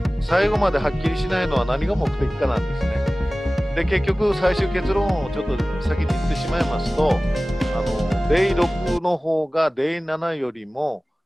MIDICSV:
0, 0, Header, 1, 7, 480
1, 0, Start_track
1, 0, Tempo, 504202
1, 48, Time_signature, 4, 2, 24, 8
1, 8557, End_track
2, 0, Start_track
2, 0, Title_t, "Electric grand piano"
2, 0, Program_c, 0, 2
2, 274, Note_on_c, 0, 70, 96
2, 392, Note_off_c, 0, 70, 0
2, 394, Note_on_c, 0, 68, 91
2, 512, Note_off_c, 0, 68, 0
2, 514, Note_on_c, 0, 66, 92
2, 979, Note_off_c, 0, 66, 0
2, 993, Note_on_c, 0, 66, 88
2, 1235, Note_on_c, 0, 70, 91
2, 1248, Note_off_c, 0, 66, 0
2, 1687, Note_off_c, 0, 70, 0
2, 1953, Note_on_c, 0, 68, 88
2, 2179, Note_off_c, 0, 68, 0
2, 2193, Note_on_c, 0, 68, 80
2, 2423, Note_off_c, 0, 68, 0
2, 2434, Note_on_c, 0, 70, 96
2, 2663, Note_off_c, 0, 70, 0
2, 2674, Note_on_c, 0, 73, 101
2, 2913, Note_on_c, 0, 70, 94
2, 2928, Note_off_c, 0, 73, 0
2, 3143, Note_off_c, 0, 70, 0
2, 3154, Note_on_c, 0, 73, 105
2, 3607, Note_off_c, 0, 73, 0
2, 4112, Note_on_c, 0, 66, 94
2, 4231, Note_off_c, 0, 66, 0
2, 4233, Note_on_c, 0, 68, 99
2, 4352, Note_on_c, 0, 65, 94
2, 4364, Note_off_c, 0, 68, 0
2, 4592, Note_on_c, 0, 63, 83
2, 4607, Note_off_c, 0, 65, 0
2, 5316, Note_on_c, 0, 70, 83
2, 5522, Note_off_c, 0, 63, 0
2, 5795, Note_on_c, 0, 77, 94
2, 5816, Note_off_c, 0, 70, 0
2, 6261, Note_off_c, 0, 77, 0
2, 6275, Note_on_c, 0, 77, 96
2, 6727, Note_off_c, 0, 77, 0
2, 6755, Note_on_c, 0, 74, 91
2, 6994, Note_on_c, 0, 72, 90
2, 7009, Note_off_c, 0, 74, 0
2, 7221, Note_off_c, 0, 72, 0
2, 7235, Note_on_c, 0, 72, 92
2, 7715, Note_on_c, 0, 77, 99
2, 7736, Note_off_c, 0, 72, 0
2, 8182, Note_off_c, 0, 77, 0
2, 8196, Note_on_c, 0, 77, 100
2, 8435, Note_on_c, 0, 72, 91
2, 8449, Note_off_c, 0, 77, 0
2, 8490, Note_off_c, 0, 72, 0
2, 8557, End_track
3, 0, Start_track
3, 0, Title_t, "String machine"
3, 0, Program_c, 1, 50
3, 46, Note_on_c, 1, 63, 77
3, 47, Note_on_c, 1, 66, 73
3, 47, Note_on_c, 1, 70, 87
3, 1948, Note_off_c, 1, 63, 0
3, 1948, Note_off_c, 1, 66, 0
3, 1968, Note_on_c, 1, 61, 78
3, 1969, Note_on_c, 1, 68, 74
3, 1969, Note_on_c, 1, 77, 90
3, 3849, Note_off_c, 1, 70, 0
3, 3869, Note_off_c, 1, 61, 0
3, 3869, Note_off_c, 1, 77, 0
3, 3886, Note_on_c, 1, 72, 75
3, 3886, Note_on_c, 1, 75, 90
3, 3887, Note_on_c, 1, 56, 82
3, 5770, Note_off_c, 1, 68, 0
3, 5788, Note_off_c, 1, 56, 0
3, 5788, Note_off_c, 1, 72, 0
3, 5788, Note_off_c, 1, 75, 0
3, 5807, Note_on_c, 1, 68, 76
3, 5808, Note_on_c, 1, 65, 83
3, 5808, Note_on_c, 1, 72, 91
3, 8557, Note_off_c, 1, 65, 0
3, 8557, Note_off_c, 1, 68, 0
3, 8557, Note_off_c, 1, 72, 0
3, 8557, End_track
4, 0, Start_track
4, 0, Title_t, "Tine electric piano"
4, 0, Program_c, 2, 4
4, 5807, Note_on_c, 2, 56, 87
4, 5807, Note_on_c, 2, 60, 77
4, 5807, Note_on_c, 2, 72, 95
4, 5808, Note_on_c, 2, 65, 75
4, 6139, Note_off_c, 2, 56, 0
4, 6139, Note_off_c, 2, 60, 0
4, 6139, Note_off_c, 2, 65, 0
4, 6139, Note_off_c, 2, 72, 0
4, 6168, Note_on_c, 2, 56, 92
4, 6168, Note_on_c, 2, 60, 85
4, 6168, Note_on_c, 2, 65, 84
4, 6168, Note_on_c, 2, 70, 99
4, 7219, Note_off_c, 2, 56, 0
4, 7219, Note_off_c, 2, 60, 0
4, 7219, Note_off_c, 2, 65, 0
4, 7219, Note_off_c, 2, 70, 0
4, 7247, Note_on_c, 2, 56, 98
4, 7247, Note_on_c, 2, 60, 92
4, 7247, Note_on_c, 2, 72, 114
4, 7248, Note_on_c, 2, 65, 92
4, 7699, Note_off_c, 2, 56, 0
4, 7699, Note_off_c, 2, 60, 0
4, 7699, Note_off_c, 2, 65, 0
4, 7699, Note_off_c, 2, 72, 0
4, 7728, Note_on_c, 2, 56, 86
4, 7728, Note_on_c, 2, 60, 80
4, 7728, Note_on_c, 2, 65, 79
4, 7728, Note_on_c, 2, 72, 93
4, 8059, Note_off_c, 2, 56, 0
4, 8059, Note_off_c, 2, 60, 0
4, 8059, Note_off_c, 2, 65, 0
4, 8059, Note_off_c, 2, 72, 0
4, 8088, Note_on_c, 2, 56, 90
4, 8088, Note_on_c, 2, 60, 85
4, 8088, Note_on_c, 2, 65, 83
4, 8088, Note_on_c, 2, 70, 99
4, 8557, Note_off_c, 2, 56, 0
4, 8557, Note_off_c, 2, 60, 0
4, 8557, Note_off_c, 2, 65, 0
4, 8557, Note_off_c, 2, 70, 0
4, 8557, End_track
5, 0, Start_track
5, 0, Title_t, "Synth arpeggio sound"
5, 0, Program_c, 3, 84
5, 48, Note_on_c, 3, 51, 80
5, 153, Note_off_c, 3, 51, 0
5, 168, Note_on_c, 3, 51, 76
5, 273, Note_off_c, 3, 51, 0
5, 287, Note_on_c, 3, 46, 81
5, 393, Note_off_c, 3, 46, 0
5, 408, Note_on_c, 3, 63, 98
5, 522, Note_off_c, 3, 63, 0
5, 528, Note_on_c, 3, 54, 80
5, 642, Note_off_c, 3, 54, 0
5, 647, Note_on_c, 3, 51, 71
5, 762, Note_off_c, 3, 51, 0
5, 767, Note_on_c, 3, 56, 99
5, 872, Note_off_c, 3, 56, 0
5, 887, Note_on_c, 3, 51, 96
5, 995, Note_off_c, 3, 51, 0
5, 1006, Note_on_c, 3, 51, 82
5, 1112, Note_off_c, 3, 51, 0
5, 1126, Note_on_c, 3, 51, 80
5, 1232, Note_off_c, 3, 51, 0
5, 1246, Note_on_c, 3, 46, 74
5, 1352, Note_off_c, 3, 46, 0
5, 1366, Note_on_c, 3, 63, 102
5, 1481, Note_off_c, 3, 63, 0
5, 1486, Note_on_c, 3, 54, 82
5, 1601, Note_off_c, 3, 54, 0
5, 1607, Note_on_c, 3, 51, 75
5, 1721, Note_off_c, 3, 51, 0
5, 1727, Note_on_c, 3, 56, 96
5, 1833, Note_off_c, 3, 56, 0
5, 1847, Note_on_c, 3, 51, 101
5, 1961, Note_off_c, 3, 51, 0
5, 1966, Note_on_c, 3, 49, 79
5, 2072, Note_off_c, 3, 49, 0
5, 2087, Note_on_c, 3, 49, 75
5, 2193, Note_off_c, 3, 49, 0
5, 2207, Note_on_c, 3, 44, 81
5, 2313, Note_off_c, 3, 44, 0
5, 2327, Note_on_c, 3, 61, 101
5, 2441, Note_off_c, 3, 61, 0
5, 2448, Note_on_c, 3, 53, 75
5, 2562, Note_off_c, 3, 53, 0
5, 2567, Note_on_c, 3, 49, 76
5, 2681, Note_off_c, 3, 49, 0
5, 2687, Note_on_c, 3, 53, 99
5, 2792, Note_off_c, 3, 53, 0
5, 2808, Note_on_c, 3, 49, 97
5, 2916, Note_off_c, 3, 49, 0
5, 2928, Note_on_c, 3, 49, 81
5, 3033, Note_off_c, 3, 49, 0
5, 3048, Note_on_c, 3, 49, 81
5, 3153, Note_off_c, 3, 49, 0
5, 3167, Note_on_c, 3, 44, 73
5, 3273, Note_off_c, 3, 44, 0
5, 3288, Note_on_c, 3, 61, 101
5, 3402, Note_off_c, 3, 61, 0
5, 3407, Note_on_c, 3, 53, 80
5, 3522, Note_off_c, 3, 53, 0
5, 3528, Note_on_c, 3, 49, 74
5, 3642, Note_off_c, 3, 49, 0
5, 3647, Note_on_c, 3, 53, 91
5, 3753, Note_off_c, 3, 53, 0
5, 3767, Note_on_c, 3, 49, 96
5, 3882, Note_off_c, 3, 49, 0
5, 3887, Note_on_c, 3, 56, 82
5, 3993, Note_off_c, 3, 56, 0
5, 4008, Note_on_c, 3, 56, 76
5, 4113, Note_off_c, 3, 56, 0
5, 4127, Note_on_c, 3, 51, 77
5, 4232, Note_off_c, 3, 51, 0
5, 4248, Note_on_c, 3, 68, 99
5, 4362, Note_off_c, 3, 68, 0
5, 4367, Note_on_c, 3, 60, 79
5, 4482, Note_off_c, 3, 60, 0
5, 4488, Note_on_c, 3, 56, 72
5, 4602, Note_off_c, 3, 56, 0
5, 4608, Note_on_c, 3, 60, 97
5, 4713, Note_off_c, 3, 60, 0
5, 4727, Note_on_c, 3, 56, 96
5, 4836, Note_off_c, 3, 56, 0
5, 4847, Note_on_c, 3, 56, 79
5, 4953, Note_off_c, 3, 56, 0
5, 4968, Note_on_c, 3, 56, 77
5, 5073, Note_off_c, 3, 56, 0
5, 5087, Note_on_c, 3, 56, 72
5, 5193, Note_off_c, 3, 56, 0
5, 5208, Note_on_c, 3, 58, 79
5, 5322, Note_off_c, 3, 58, 0
5, 5328, Note_on_c, 3, 63, 79
5, 5433, Note_off_c, 3, 63, 0
5, 5448, Note_on_c, 3, 54, 75
5, 5553, Note_off_c, 3, 54, 0
5, 5569, Note_on_c, 3, 56, 74
5, 5674, Note_off_c, 3, 56, 0
5, 5689, Note_on_c, 3, 56, 72
5, 5794, Note_off_c, 3, 56, 0
5, 5809, Note_on_c, 3, 53, 88
5, 5914, Note_off_c, 3, 53, 0
5, 5928, Note_on_c, 3, 53, 82
5, 6033, Note_off_c, 3, 53, 0
5, 6048, Note_on_c, 3, 48, 78
5, 6153, Note_off_c, 3, 48, 0
5, 6168, Note_on_c, 3, 65, 101
5, 6282, Note_off_c, 3, 65, 0
5, 6288, Note_on_c, 3, 56, 81
5, 6402, Note_off_c, 3, 56, 0
5, 6408, Note_on_c, 3, 53, 78
5, 6522, Note_off_c, 3, 53, 0
5, 6526, Note_on_c, 3, 58, 101
5, 6632, Note_off_c, 3, 58, 0
5, 6647, Note_on_c, 3, 53, 106
5, 6755, Note_off_c, 3, 53, 0
5, 6767, Note_on_c, 3, 53, 89
5, 6872, Note_off_c, 3, 53, 0
5, 6887, Note_on_c, 3, 53, 81
5, 6993, Note_off_c, 3, 53, 0
5, 7007, Note_on_c, 3, 48, 74
5, 7113, Note_off_c, 3, 48, 0
5, 7128, Note_on_c, 3, 65, 109
5, 7242, Note_off_c, 3, 65, 0
5, 7247, Note_on_c, 3, 56, 85
5, 7362, Note_off_c, 3, 56, 0
5, 7368, Note_on_c, 3, 53, 79
5, 7482, Note_off_c, 3, 53, 0
5, 7487, Note_on_c, 3, 58, 99
5, 7593, Note_off_c, 3, 58, 0
5, 7606, Note_on_c, 3, 53, 102
5, 7715, Note_off_c, 3, 53, 0
5, 7727, Note_on_c, 3, 53, 84
5, 7832, Note_off_c, 3, 53, 0
5, 7847, Note_on_c, 3, 53, 78
5, 7953, Note_off_c, 3, 53, 0
5, 7968, Note_on_c, 3, 48, 82
5, 8073, Note_off_c, 3, 48, 0
5, 8087, Note_on_c, 3, 65, 103
5, 8202, Note_off_c, 3, 65, 0
5, 8208, Note_on_c, 3, 56, 79
5, 8322, Note_off_c, 3, 56, 0
5, 8327, Note_on_c, 3, 53, 75
5, 8442, Note_off_c, 3, 53, 0
5, 8447, Note_on_c, 3, 58, 110
5, 8553, Note_off_c, 3, 58, 0
5, 8557, End_track
6, 0, Start_track
6, 0, Title_t, "Analog synth bass"
6, 0, Program_c, 4, 38
6, 167, Note_on_c, 4, 27, 73
6, 260, Note_off_c, 4, 27, 0
6, 408, Note_on_c, 4, 27, 76
6, 500, Note_off_c, 4, 27, 0
6, 768, Note_on_c, 4, 27, 87
6, 860, Note_off_c, 4, 27, 0
6, 888, Note_on_c, 4, 27, 79
6, 980, Note_off_c, 4, 27, 0
6, 1128, Note_on_c, 4, 27, 74
6, 1220, Note_off_c, 4, 27, 0
6, 1367, Note_on_c, 4, 27, 81
6, 1460, Note_off_c, 4, 27, 0
6, 1727, Note_on_c, 4, 34, 92
6, 1819, Note_off_c, 4, 34, 0
6, 1848, Note_on_c, 4, 34, 80
6, 1940, Note_off_c, 4, 34, 0
6, 2088, Note_on_c, 4, 37, 74
6, 2180, Note_off_c, 4, 37, 0
6, 2327, Note_on_c, 4, 37, 76
6, 2419, Note_off_c, 4, 37, 0
6, 2687, Note_on_c, 4, 37, 91
6, 2779, Note_off_c, 4, 37, 0
6, 2807, Note_on_c, 4, 37, 80
6, 2899, Note_off_c, 4, 37, 0
6, 3046, Note_on_c, 4, 37, 74
6, 3139, Note_off_c, 4, 37, 0
6, 3286, Note_on_c, 4, 37, 78
6, 3379, Note_off_c, 4, 37, 0
6, 3646, Note_on_c, 4, 37, 95
6, 3739, Note_off_c, 4, 37, 0
6, 3766, Note_on_c, 4, 37, 82
6, 3859, Note_off_c, 4, 37, 0
6, 4005, Note_on_c, 4, 32, 76
6, 4099, Note_off_c, 4, 32, 0
6, 4246, Note_on_c, 4, 32, 78
6, 4339, Note_off_c, 4, 32, 0
6, 4607, Note_on_c, 4, 32, 85
6, 4699, Note_off_c, 4, 32, 0
6, 4727, Note_on_c, 4, 32, 81
6, 4819, Note_off_c, 4, 32, 0
6, 4968, Note_on_c, 4, 32, 79
6, 5060, Note_off_c, 4, 32, 0
6, 5208, Note_on_c, 4, 32, 80
6, 5300, Note_off_c, 4, 32, 0
6, 5569, Note_on_c, 4, 39, 95
6, 5660, Note_off_c, 4, 39, 0
6, 5689, Note_on_c, 4, 39, 82
6, 5780, Note_off_c, 4, 39, 0
6, 5929, Note_on_c, 4, 29, 75
6, 6020, Note_off_c, 4, 29, 0
6, 6169, Note_on_c, 4, 29, 80
6, 6261, Note_off_c, 4, 29, 0
6, 6528, Note_on_c, 4, 29, 90
6, 6620, Note_off_c, 4, 29, 0
6, 6648, Note_on_c, 4, 29, 81
6, 6740, Note_off_c, 4, 29, 0
6, 6888, Note_on_c, 4, 29, 80
6, 6980, Note_off_c, 4, 29, 0
6, 7128, Note_on_c, 4, 29, 85
6, 7220, Note_off_c, 4, 29, 0
6, 7488, Note_on_c, 4, 29, 97
6, 7580, Note_off_c, 4, 29, 0
6, 7607, Note_on_c, 4, 29, 84
6, 7699, Note_off_c, 4, 29, 0
6, 7847, Note_on_c, 4, 29, 80
6, 7940, Note_off_c, 4, 29, 0
6, 8087, Note_on_c, 4, 29, 83
6, 8179, Note_off_c, 4, 29, 0
6, 8448, Note_on_c, 4, 29, 94
6, 8540, Note_off_c, 4, 29, 0
6, 8557, End_track
7, 0, Start_track
7, 0, Title_t, "Drums"
7, 48, Note_on_c, 9, 36, 109
7, 143, Note_off_c, 9, 36, 0
7, 528, Note_on_c, 9, 36, 98
7, 623, Note_off_c, 9, 36, 0
7, 1008, Note_on_c, 9, 36, 106
7, 1103, Note_off_c, 9, 36, 0
7, 1488, Note_on_c, 9, 36, 96
7, 1583, Note_off_c, 9, 36, 0
7, 1968, Note_on_c, 9, 36, 104
7, 2064, Note_off_c, 9, 36, 0
7, 2448, Note_on_c, 9, 36, 96
7, 2544, Note_off_c, 9, 36, 0
7, 2928, Note_on_c, 9, 36, 105
7, 3023, Note_off_c, 9, 36, 0
7, 3408, Note_on_c, 9, 36, 96
7, 3503, Note_off_c, 9, 36, 0
7, 3888, Note_on_c, 9, 36, 102
7, 3983, Note_off_c, 9, 36, 0
7, 4368, Note_on_c, 9, 36, 100
7, 4463, Note_off_c, 9, 36, 0
7, 4848, Note_on_c, 9, 36, 107
7, 4943, Note_off_c, 9, 36, 0
7, 5328, Note_on_c, 9, 36, 96
7, 5423, Note_off_c, 9, 36, 0
7, 5808, Note_on_c, 9, 36, 122
7, 5808, Note_on_c, 9, 42, 57
7, 5808, Note_on_c, 9, 49, 105
7, 5903, Note_off_c, 9, 42, 0
7, 5903, Note_off_c, 9, 49, 0
7, 5904, Note_off_c, 9, 36, 0
7, 5928, Note_on_c, 9, 42, 27
7, 6023, Note_off_c, 9, 42, 0
7, 6048, Note_on_c, 9, 46, 120
7, 6143, Note_off_c, 9, 46, 0
7, 6168, Note_on_c, 9, 42, 56
7, 6263, Note_off_c, 9, 42, 0
7, 6288, Note_on_c, 9, 38, 114
7, 6288, Note_on_c, 9, 42, 56
7, 6289, Note_on_c, 9, 36, 113
7, 6383, Note_off_c, 9, 38, 0
7, 6383, Note_off_c, 9, 42, 0
7, 6384, Note_off_c, 9, 36, 0
7, 6408, Note_on_c, 9, 42, 29
7, 6503, Note_off_c, 9, 42, 0
7, 6527, Note_on_c, 9, 46, 105
7, 6622, Note_off_c, 9, 46, 0
7, 6648, Note_on_c, 9, 42, 55
7, 6743, Note_off_c, 9, 42, 0
7, 6768, Note_on_c, 9, 42, 56
7, 6769, Note_on_c, 9, 36, 114
7, 6863, Note_off_c, 9, 42, 0
7, 6864, Note_off_c, 9, 36, 0
7, 6888, Note_on_c, 9, 42, 27
7, 6983, Note_off_c, 9, 42, 0
7, 7008, Note_on_c, 9, 46, 111
7, 7103, Note_off_c, 9, 46, 0
7, 7128, Note_on_c, 9, 42, 57
7, 7223, Note_off_c, 9, 42, 0
7, 7248, Note_on_c, 9, 36, 105
7, 7248, Note_on_c, 9, 38, 115
7, 7248, Note_on_c, 9, 42, 57
7, 7343, Note_off_c, 9, 38, 0
7, 7343, Note_off_c, 9, 42, 0
7, 7344, Note_off_c, 9, 36, 0
7, 7368, Note_on_c, 9, 42, 29
7, 7463, Note_off_c, 9, 42, 0
7, 7488, Note_on_c, 9, 46, 109
7, 7583, Note_off_c, 9, 46, 0
7, 7607, Note_on_c, 9, 42, 58
7, 7703, Note_off_c, 9, 42, 0
7, 7727, Note_on_c, 9, 42, 54
7, 7728, Note_on_c, 9, 36, 124
7, 7822, Note_off_c, 9, 42, 0
7, 7823, Note_off_c, 9, 36, 0
7, 7847, Note_on_c, 9, 42, 29
7, 7943, Note_off_c, 9, 42, 0
7, 7967, Note_on_c, 9, 46, 118
7, 8062, Note_off_c, 9, 46, 0
7, 8087, Note_on_c, 9, 42, 56
7, 8182, Note_off_c, 9, 42, 0
7, 8207, Note_on_c, 9, 38, 123
7, 8207, Note_on_c, 9, 42, 57
7, 8208, Note_on_c, 9, 36, 114
7, 8302, Note_off_c, 9, 38, 0
7, 8302, Note_off_c, 9, 42, 0
7, 8303, Note_off_c, 9, 36, 0
7, 8327, Note_on_c, 9, 42, 28
7, 8422, Note_off_c, 9, 42, 0
7, 8447, Note_on_c, 9, 46, 108
7, 8542, Note_off_c, 9, 46, 0
7, 8557, End_track
0, 0, End_of_file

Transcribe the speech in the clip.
最後まではっきりしないのは何が目的かなんですね。で、結局、最終結論をちょっと先に言ってしまいますと、あの、デイ6の方がデイ7よりも